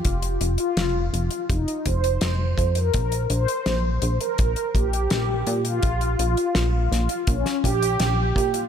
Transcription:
<<
  \new Staff \with { instrumentName = "Analog polysynth" } { \time 4/4 \key bes \dorian \tempo 4 = 83 f'8. f'4~ f'16 ees'8 c''4~ c''16 bes'16 | bes'8 c''4~ c''16 bes'16 bes'8 g'4~ g'16 f'16~ | f'4. f'8 des'8 g'4~ g'16 f'16 | }
  \new Staff \with { instrumentName = "Analog synth bass" } { \clef bass \time 4/4 \key bes \dorian f,,8 f,,8 f,,8 f,,8 f,,8 f,,8 f,,8 f,8 | bes,,8 bes,,8 bes,,8 bes,,8 bes,,8 bes,,8 bes,,8 bes,8 | bes,,8 bes,,8 bes,,8 bes,,8 bes,,8 bes,,8 bes,,8 bes,8 | }
  \new DrumStaff \with { instrumentName = "Drums" } \drummode { \time 4/4 <hh bd>16 hh16 hh16 hh16 <hh sn>8 hh16 hh16 <hh bd>16 hh16 <hh bd>16 hh16 <hh sn>8 <hh bd>16 hh16 | <hh bd>16 hh16 hh16 hh16 <hh sn>8 hh16 hh16 <hh bd>16 hh16 <hh bd>16 hh16 <hh sn>8 hh16 hh16 | <hh bd>16 hh16 hh16 hh16 <hh sn>8 <hh sn>16 hh16 <hh bd>16 <hh sn>16 <hh bd>16 hh16 <hh sn>8 <hh bd>16 hh16 | }
>>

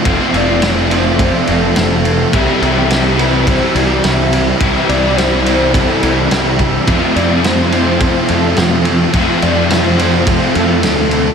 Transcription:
<<
  \new Staff \with { instrumentName = "Soft synth lead" } { \time 4/4 \key f \lydian \tempo 4 = 106 r8 d''8 c''8 c''8 c''8 a'8 a'8 a'8 | g'4. b'8 c''8 d''8 e''8. r16 | r8 d''8 c''8 c''8 a'4 g'8. r16 | r8 d''8 c''8 c''8 c''8 a'8 f'8. r16 |
r8 d''8 c''8 c''8 c''8 a'8 a'8 a'8 | }
  \new Staff \with { instrumentName = "Distorted electric guitar" } { \time 4/4 \key f \lydian <f a c' f'>8 <f a c' f'>8 <f a c' f'>8 <f a c' f'>8 <f a c' f'>8 <f a c' f'>8 <f a c' f'>8 <f a c' f'>8 | <c e g c' e'>8 <c e g c' e'>8 <c e g c' e'>8 <c e g c' e'>8 <c e g c' e'>8 <c e g c' e'>8 <c e g c' e'>8 <c e g c' e'>8 | <c e g c' e'>8 <c e g c' e'>8 <c e g c' e'>8 <c e g c' e'>8 <c e g c' e'>8 <c e g c' e'>8 <c e g c' e'>8 <c e g c' e'>8 | <f a c' f'>8 <f a c' f'>8 <f a c' f'>8 <f a c' f'>8 <f a c' f'>8 <f a c' f'>8 <f a c' f'>8 <f a c' f'>8 |
<f a c' f'>8 <f a c' f'>8 <f a c' f'>8 <f a c' f'>8 <f a c' f'>8 <f a c' f'>8 <f a c' f'>8 <f a c' f'>8 | }
  \new Staff \with { instrumentName = "Overdriven electric guitar" } { \clef bass \time 4/4 \key f \lydian <f, c f a c' f'>1 | <c e g c' e'>1 | <c e g c' e'>1 | <f, c f a c' f'>1 |
<f, c f a c' f'>1 | }
  \new Staff \with { instrumentName = "Overdriven electric guitar" } { \clef bass \time 4/4 \key f \lydian <f, c f a c' f'>4. <f, c f a c' f'>2~ <f, c f a c' f'>8 | <c e g c' e'>4. <c e g c' e'>2~ <c e g c' e'>8 | <c e g c' e'>4. <c e g c' e'>2~ <c e g c' e'>8 | <f, c f a c' f'>4. <f, c f a c' f'>2~ <f, c f a c' f'>8 |
<f, c f a c' f'>4. <f, c f a c' f'>2~ <f, c f a c' f'>8 | }
  \new Staff \with { instrumentName = "Picked electric bass" } { \clef bass \time 4/4 \key f \lydian f,,16 r16 f,,2 f,,8 f,,4 | c,16 r16 c,2 c,8 c,4 | c,16 r16 c,2 c,8 c,4 | f,16 r16 f,2 f,8 f,4 |
f,16 r16 f,2 f,8 d,4 | }
  \new DrumStaff \with { instrumentName = "Drums" } \drummode { \time 4/4 <bd cymr>8 cymr8 <cymr sn>8 cymr8 <bd cymr>8 cymr8 <cymr sn>8 cymr8 | <bd cymr>8 cymr8 <cymr sn>8 cymr8 <bd cymr>8 cymr8 <cymr sn>8 cymr8 | <bd cymr>8 cymr8 <cymr sn>8 cymr8 <bd cymr>8 cymr8 <cymr sn>8 <bd cymr>8 | <bd cymr>8 cymr8 <cymr sn>8 cymr8 <bd cymr>8 cymr8 <cymr sn>8 cymr8 |
<bd cymr>8 cymr8 <cymr sn>8 cymr8 <bd cymr>8 cymr8 <cymr sn>8 cymr8 | }
>>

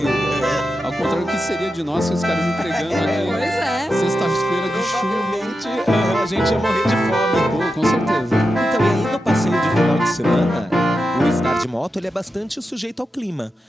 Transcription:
<<
  \new Staff \with { instrumentName = "Bandoneon" } { \time 4/4 \key c \major \tempo 4 = 124 << { a''8. e''8. f''32 e''32 f''16 e''8 g''4 r8 | r8 g''4 g''8 a''16 g''8 f''16 a''8 g''8 | c''2. d'8 e'16 f'16 | \key a \minor g'8 a'8 b'8 c''8 a'8 b'8 c''8 g'8 |
a'8 f'8 d'8 e'8 f'8 c'8 d'8 e'8 | d'8 f'8 c'8 bes8 f'8 e'8 d'8 a'8 | } \\ { d''8. c''8. d''16 d''16 c''8 e''4 r8 | r8 e''4 e''8 f''16 e''8 d''16 f''8 e''8 | g'2. g8 c'16 d'16 | e'8 f'8 e'8 a'8 e'8 g'8 a'8 e'8 |
f'8 d'8 a8 c'8 d'8 a8 a8 c'8 | bes8 d'8 f8 g8 d'8 c'8 bes8 f'8 | } >> }
  \new Staff \with { instrumentName = "Upright piano" } { \clef bass \time 4/4 \key c \major <d, b, d g g'>2 <e, e g c' g'>2 | <f, f a c' a'>2 <g,, g, f b d' g'>2 | <c, c e g c' g'>1 | \key a \minor <a,, a, c e a e'>8 r8 <e,, e, c e a e'>8 r8 <a,, a, c e a e'>8 r8 <e,, e, c e a e'>8 r8 |
<a,, a, d f a f'>8 r8 <a,, a, d f a f'>8 r8 <a,, a, d f a f'>8 r8 <a,, a, d f a f'>8 r32 g,,32 gis,,32 a,,32 | <bes,, bes, d f bes f'>8 r8 <f,, f, d f bes f'>8 r8 <bes,, bes, d f bes f'>8 r8 <f,, f, d f bes f'>8 r8 | }
>>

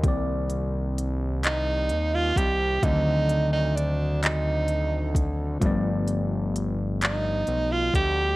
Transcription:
<<
  \new Staff \with { instrumentName = "Tenor saxophone" } { \time 6/8 \key c \dorian \tempo 4. = 43 r4. ees'8. f'16 g'8 | ees'8. ees'16 d'8 ees'4 r8 | r4. ees'8. f'16 g'8 | }
  \new Staff \with { instrumentName = "Tine electric piano" } { \time 6/8 \key c \dorian <ees g bes c' d''>2. | <d ees fis a c'>2. | <f g a b d''>2. | }
  \new Staff \with { instrumentName = "Analog synth bass" } { \clef bass \time 6/8 \key c \dorian c,2 ees,8 c,8 | d,2. | g,,2 b,,8 d,8 | }
  \new DrumStaff \with { instrumentName = "Drums" } \drummode { \time 6/8 <hh bd>8 hh8 hh8 <hc hh>8 hh8 <hh bd>8 | <hh bd>8 hh8 hh8 <hc hh>8 hh8 <hh bd>8 | <hh bd>8 hh8 hh8 <hc hh>8 hh8 <hh bd>8 | }
>>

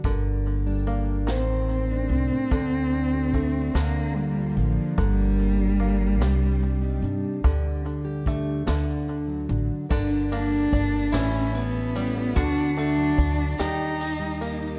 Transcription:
<<
  \new Staff \with { instrumentName = "Resonator guitar played with a steel bar" } { \time 6/8 \key g \minor \tempo 4. = 49 r2. | r2. | r2. | r2. |
d'4. e'4. | fis'4. g'4. | }
  \new Staff \with { instrumentName = "Steel-string acoustic guitar" } { \time 6/8 \key g \minor << { bes'8 bes16 d'16 bes8 c''8 c'16 d'16 c'8 | a'8 d'16 fis'16 d'8 bes'8 bes16 d'16 bes8 | bes'8 bes16 d'16 bes8 g'8 d'16 ees'16 d'8 | g'8 d'16 g'16 d'8 a'8 d'16 fis'16 d'8 |
bes'16 d'8. bes16 d'16 <a cis' e' g'>16 e'8. cis'16 e'16 | a'16 fis'8. d'16 fis'16 g'16 ees'8. bes16 ees'16 | } \\ { g,8. g8. a,8. a8. | d8. a8. d8. f8. | g,8. g8. c8. g8. | d8. g8. d8. fis8. |
g,8. g8. a,8. a8. | d8. fis8. ees8. g8. | } >> }
  \new Staff \with { instrumentName = "Cello" } { \time 6/8 \key g \minor r4. c'4.~ | c'4. bes8 g8 f8 | g2. | r2. |
r8 d'4 cis'8 b4 | d'8 d'4 ees'4 r8 | }
  \new Staff \with { instrumentName = "Five-string banjo" } { \clef bass \time 6/8 \key g \minor d4 bes8 ees4. | d4 a8 d4. | d4 bes8 g4. | d4 a8 d4. |
d8 bes8 d'8 e4 g8 | d8 a8 d'8 g4 bes8 | }
  \new Staff \with { instrumentName = "Upright bass" } { \clef bass \time 6/8 \key g \minor g,,4. a,,4 c,16 r16 | d,4. d,4 a,,16 r16 | g,,4. c,4 g,16 r16 | d,4. d,4 a,,16 r16 |
g,,4 g,,8 a,,4. | d,4 d,8 ees,4. | }
  \new DrumStaff \with { instrumentName = "Drums" } \drummode { \time 6/8 <hh bd>8 hh8 hh8 <hh sn>8 hh8 hh8 | <hh bd>8 hh8 <hh bd>8 <hh sn>8 hh8 hh8 | <hh bd>8 hh8 hh8 <hh sn>8 hh8 hh8 | <hh bd>8 hh8 <hh bd>8 <hh sn>8 hh8 hh8 |
<bd cymr>8 cymr8 <bd cymr>8 <cymr sn>8 cymr8 cymr8 | <bd cymr>8 cymr8 <bd cymr>8 <cymr sn>8 cymr8 cymr8 | }
>>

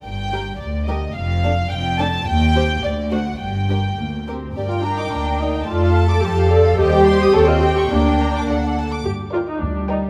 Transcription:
<<
  \new Staff \with { instrumentName = "Violin section" } { \time 2/4 \key g \minor \tempo 4 = 107 g''4 d''8 ees''8 | f''4 g''8 a''8 | g''4 d''8 fis''8 | g''4. r8 |
g''2 | a''2 | g''2~ | g''4 fis''8 r8 |
r8 g''8 r8 g''8 | }
  \new Staff \with { instrumentName = "Violin section" } { \time 2/4 \key g \minor << { r8 <g' bes'>8 r8 <g' bes'>8 | r8 <d' a'>8 r8 <d' a'>8 | r8 <g' c''>8 r8 <fis' c''>8 | r8 <g' bes'>8 r8 <g' bes'>8 |
d''16 g''16 bes''16 d'''16 bes''16 g''16 d''16 g''16 | d''16 f''16 a''16 d'''16 a''16 f''16 d''16 f''16 | ees''16 g''16 c'''16 ees'''16 des''16 ees''16 g''16 des'''16 | d''16 g''16 bes''16 d'''16 d''16 fis''16 a''16 d'''16 |
r8 d''8 r8 d''8 | } \\ { r2 | r2 | r2 | r2 |
bes'2 | a'2 | c''4 des''4 | bes'4 a'8 r8 |
r8 bes'8 r8 bes'8 | } >> }
  \new Staff \with { instrumentName = "Viola section" } { \time 2/4 \key g \minor r8 <g d'>8 r8 <g d'>8 | r8 <a d'>8 r8 <a d'>8 | r8 <g c'>8 r8 <a d'>8 | r8 <g d'>8 bes8 c'8 |
g'16 f'16 d'16 ees'16 d'8 ees'8 | f'8. a'16 g'8 a'8 | g'4 a'16 f'16 g'8 | d'4. r8 |
g'8 f'16 ees'16 d'8 ees'8 | }
  \new Staff \with { instrumentName = "Cello section" } { \clef bass \time 2/4 \key g \minor g,4 d,4 | f,4 f,4 | ees,4 d,4 | g,4 d,4 |
r4 bes4 | a4 f4 | g4 c'4 | bes4. r8 |
r4 g4 | }
  \new Staff \with { instrumentName = "Double bass section" } { \clef bass \time 2/4 \key g \minor g,,4 d,4 | f,,4 f,,4 | ees,4 d,4 | g,,4 d,4 |
g,4 d,4 | f,4 f,4 | ees,4 ees,4 | d,4 d,4 |
g,4 d,4 | }
>>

